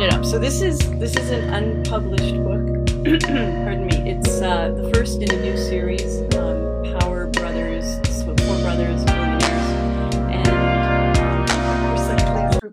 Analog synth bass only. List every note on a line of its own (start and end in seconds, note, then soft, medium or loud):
0.12 0.76 C2 loud
0.81 1.87 D#2 medium
1.85 2.15 B1 medium
2.19 2.90 C2 loud
2.88 3.87 G1 medium
3.92 4.22 G1 medium
4.26 4.90 G#1 medium
4.95 6.00 B1 medium
5.99 6.29 A1 medium
6.32 7.03 A#1 medium
7.01 8.01 F1 medium
8.05 8.36 B1 medium
8.39 10.07 C2 loud
10.13 10.43 B1 loud
10.46 11.45 C2 loud
11.51 12.15 C2 loud
12.19 12.50 G1 loud
12.53 12.60 G#1 loud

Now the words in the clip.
it up. So this is this is an unpublished book. Pardon me. It's uh, the first in a new series, um, Power Brothers, so four brothers, billionaires, and um, how come we're cycling through